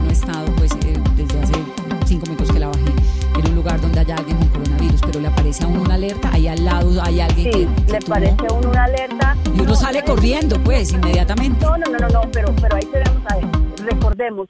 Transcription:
Already playing: C4 G4 G5 C6
0.09 C2, kick, closed hi-hat
0.23 C4
0.34 closed hi-hat
0.47 G1, closed hi-hat, mid tom
0.57 kick, snare, closed hi-hat
0.71 D4, high tom, percussion blips
0.81 C2, kick, closed hi-hat
0.95 closed hi-hat, high tom
1.05 C4, kick, snare, closed hi-hat
1.18 closed hi-hat
1.29 A#1 C4, snare, closed hi-hat
1.43 A#1 G3
1.53 C4, snare, open hi-hat, percussion blips
1.78 closed hi-hat, mid tom
1.91 G4, mid tom, high tom
2.02 C2 C4, kick, closed hi-hat
2.25 closed hi-hat
2.39 G1 G4, closed hi-hat, mid tom
2.49 D4 G4, kick, snare, closed hi-hat, percussion blips
2.73 C2, closed hi-hat
2.87 C4, closed hi-hat
2.98 kick, closed hi-hat
3.21 C2, closed hi-hat
3.35 D4, percussion blips
3.45 kick, snare, closed hi-hat
3.69 G1 C4, snare, closed hi-hat, mid tom, high tom
3.83 C2, high tom
3.93 C2, kick, closed hi-hat
4.17 D4, closed hi-hat, percussion blips
4.31 G1, closed hi-hat, mid tom
4.42 kick, snare, closed hi-hat
4.55 C4, high tom
4.65 C2, closed hi-hat
4.79 closed hi-hat, high tom
4.88 kick, closed hi-hat
5.02 D4, closed hi-hat, percussion blips
5.13 closed hi-hat
5.27 C2
5.37 C4, kick, snare, closed hi-hat
5.61 G1, closed hi-hat, mid tom
5.75 mid tom, high tom
5.85 C2 D4, kick, closed hi-hat, percussion blips
6.09 closed hi-hat
6.23 G1 C4, closed hi-hat, mid tom
6.33 kick, snare, closed hi-hat
6.57 C2, closed hi-hat
6.71 D4, closed hi-hat, percussion blips
6.81 kick, closed hi-hat
7.05 C2 C4, closed hi-hat
7.29 kick, snare, closed hi-hat
7.53 G1 D4, snare, closed hi-hat, mid tom, high tom, percussion blips
7.67 C2, high tom
7.77 C2, kick, closed hi-hat
7.91 C4
8.01 closed hi-hat
8.15 G1, closed hi-hat, mid tom
8.25 kick, snare, closed hi-hat
8.39 D4, high tom, percussion blips
8.49 C2, closed hi-hat
8.63 closed hi-hat, high tom
8.73 C4, kick, closed hi-hat
8.87 closed hi-hat
8.97 closed hi-hat
9.11 A#3
9.21 C4, kick, snare, open hi-hat, percussion blips
9.35 D#2
9.45 G1 D#4, closed hi-hat, mid tom
9.59 A#1 C4, mid tom, high tom
9.69 C2 C4, kick, closed hi-hat
9.93 closed hi-hat
10.07 G1 G4, closed hi-hat, mid tom
10.17 D#4 G4, kick, snare, closed hi-hat, percussion blips
10.41 C2, closed hi-hat
10.55 C4, closed hi-hat
10.65 kick, closed hi-hat
10.89 C2, closed hi-hat
11.03 D#4, percussion blips
11.13 kick, snare, closed hi-hat
11.37 G1 C4, snare, closed hi-hat, mid tom, high tom
11.51 C2, high tom
11.62 C2, kick, closed hi-hat
11.85 D#4, closed hi-hat, percussion blips
11.99 G1 C5, closed hi-hat, mid tom
12.09 C5, kick, snare, closed hi-hat
12.23 C4, high tom
12.33 C2, closed hi-hat
12.47 closed hi-hat, high tom
12.58 kick, closed hi-hat
12.71 D#4, closed hi-hat, percussion blips
12.81 closed hi-hat
12.95 C2
13.05 C4, kick, snare, closed hi-hat
13.29 G1, closed hi-hat, mid tom
13.43 mid tom, high tom
13.54 C2 D#4, kick, closed hi-hat, percussion blips
13.78 closed hi-hat
13.91 G1 C4, closed hi-hat, mid tom
14.01 kick, snare, closed hi-hat

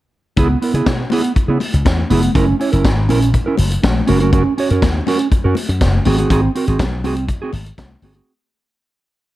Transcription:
0.37 C#2 B3 E4 G#4, kick, closed hi-hat, muted conga
0.50 muted clean electric guitar stroke
0.62 B3 E4 A#4, open hi-hat
0.74 C#3 B3 E4 G#4, closed hi-hat
0.86 B2, kick, snare, closed hi-hat, high conga
1.00 muted clean electric guitar stroke
1.10 B3 E4 G#4, open hi-hat, muted conga
1.24 muted clean electric guitar stroke, closed hi-hat
1.36 muted clean electric guitar stroke, muted slap bass stroke, kick, closed hi-hat
1.48 C#3 B3 E4 G#4
1.60 muted clean electric guitar stroke, open hi-hat, muted conga
1.73 C#2, muted clean electric guitar stroke, closed hi-hat
1.85 E2, kick, snare, closed hi-hat, high conga
1.98 muted clean electric guitar stroke
2.10 F1 B3 E4 G#4, open hi-hat, high conga
2.22 muted clean electric guitar stroke, closed hi-hat
2.35 F#1 C#4 E4 A#4, kick, closed hi-hat
2.48 muted clean electric guitar stroke
2.60 C#4 E4 C#5, open hi-hat
2.72 F#1 C#4 E4 A#4, closed hi-hat
2.84 G#1, kick, snare, closed hi-hat, high conga
2.97 muted clean electric guitar stroke
3.09 A#1 C#4 E4 A#4, open hi-hat, muted conga
3.22 muted clean electric guitar stroke, closed hi-hat
3.34 muted clean electric guitar stroke, kick, closed hi-hat
3.46 C#4 E4 A#4
3.57 F#1, muted clean electric guitar stroke, open hi-hat, muted conga
3.71 muted clean electric guitar stroke, closed hi-hat
3.83 A#1, muted clean electric guitar stroke, kick, snare, closed hi-hat, high conga
3.95 muted clean electric guitar stroke
4.07 F#1 C#4 F#4 A#4, open hi-hat, high conga
4.20 C#4 F#4 A#4, closed hi-hat
4.32 C#4 F#4 A#4, kick, closed hi-hat, muted conga
4.45 muted clean electric guitar stroke
4.58 C#4 F#4 C#5, open hi-hat
4.70 F#2 C#4 F#4 A#4, closed hi-hat
4.82 D#2, kick, snare, closed hi-hat, high conga
4.95 muted clean electric guitar stroke
5.07 C#4 F#4 A#4, open hi-hat, muted conga
5.19 muted clean electric guitar stroke, closed hi-hat
5.32 muted slap bass stroke, muted clean electric guitar stroke, kick, closed hi-hat
5.44 F#2 C#4 F#4 A#4
5.55 muted clean electric guitar stroke, open hi-hat, muted conga
5.69 F#2, muted clean electric guitar stroke, closed hi-hat
5.81 F#1, muted clean electric guitar stroke, kick, snare, closed hi-hat, high conga
5.93 muted clean electric guitar stroke
6.05 G#1 C4 F#4 G#4, open hi-hat, high conga
6.18 C4 F#4 G#4, closed hi-hat
6.30 G#1 C4 F#4 G#4, kick, closed hi-hat
6.43 muted clean electric guitar stroke
6.55 C4 F#4 A#4, open hi-hat
6.68 G#1 C4 F#4 G#4, closed hi-hat
6.79 B1, kick, snare, closed hi-hat, high conga
6.93 muted clean electric guitar stroke
7.04 C2 C4 F#4 G#4, open hi-hat, muted conga
7.16 muted clean electric guitar stroke, closed hi-hat
7.28 muted clean electric guitar stroke, kick, closed hi-hat
7.42 C4 F#4 G#4
7.53 G#1, muted clean electric guitar stroke, open hi-hat, muted conga
7.66 muted clean electric guitar stroke, closed hi-hat
7.78 C2, muted clean electric guitar stroke, kick, snare, closed hi-hat, high conga
7.90 muted clean electric guitar stroke
8.02 G1 C4 F#4 G#4, open hi-hat, high conga
8.14 C4 F#4, closed hi-hat

